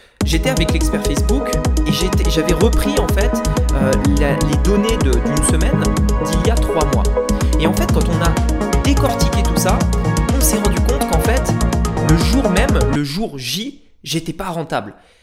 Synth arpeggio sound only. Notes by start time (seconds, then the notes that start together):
0.21 G#3
0.33 G#4
0.45 D#3
0.57 D#3
0.69 B3
0.81 D#4
0.93 G#3
1.05 G#4
1.17 G#3
1.29 G#4
1.41 A#3
1.53 D#3
1.65 B3
1.77 D#4
1.89 D#3
2.01 G#3
2.13 G#3
2.25 G#4
2.37 D#3
2.49 D#3
2.61 B3
2.73 D#4
2.85 G#3
2.97 G#4
3.09 G#3
3.21 G#4
3.33 A#3
3.45 D#3
3.57 B3
3.69 D#4
3.81 D#3
3.93 G#3
4.05 G#3
4.17 G#4
4.29 D#3
4.41 D#3
4.53 B3
4.65 D#4
4.77 G#3
4.89 G#4
5.01 G#3
5.13 G#4
5.25 A#3
5.37 D#3
5.49 B3
5.61 D#4
5.73 D#3
5.85 G#3
5.97 G#3
6.09 G#4
6.21 D#3
6.33 D#3
6.45 B3
6.57 D#4
6.69 G#3
6.81 G#4
6.93 G#3
7.05 G#4
7.17 B4
7.29 G#3
7.41 B3
7.53 D#4
7.65 D#4
7.77 G#3
7.89 G#3
8.01 G#4
8.13 D#3
8.25 D#3
8.37 A#3
8.49 D#4
8.61 G#3
8.73 G#4
8.85 G#3
8.97 G#4
9.09 A#3
9.21 D#3
9.33 A#3
9.45 D#4
9.57 D#3
9.69 G#3
9.81 G#3
9.93 G#4
10.05 D#3
10.17 D#3
10.29 A#3
10.41 D#4
10.53 G#3
10.65 G#4
10.77 G#3
10.89 G#4
11.01 A#3
11.13 D#3
11.25 A#3
11.37 D#4
11.49 D#3
11.61 G#3
11.73 G#3
11.85 G#4
11.97 D#3
12.09 D#3
12.21 A#3
12.33 D#4
12.45 G#3
12.57 G#4
12.69 G#3
12.81 G#4